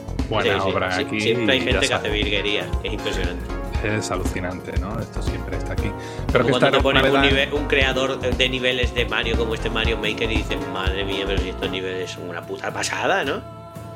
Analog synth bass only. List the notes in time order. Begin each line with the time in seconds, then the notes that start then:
0.08 F1
0.19 F#1
1.71 F#1
2.11 F1
2.23 F#1
2.87 G#1
3.13 F#1
3.24 A#1
3.49 F1
3.75 F#1
4.14 F1
4.25 F#1
4.90 G#1
5.15 F#1
5.27 A#1
5.53 G1
5.78 G#1
6.18 F#1
6.29 G#1
6.94 A#1
7.20 G#1
7.30 C2
7.56 G1
7.81 G#1
8.21 F#1
8.32 G#1
8.97 A#1
9.23 G#1
9.34 C2
9.59 F1
9.85 F#1
10.24 F1
10.36 F#1
11.01 G#1
11.26 F#1
11.38 A#1
11.62 F1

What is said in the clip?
buena obra aquí. Siempre hay gente que hace virguerías, es impresionante. Es alucinante, ¿no? Esto siempre está aquí. Pero que cuando te pones un, un, creador de niveles de Mario como este Mario Maker y dicen, madre mía, pero si estos niveles son una puta pasada, ¿no?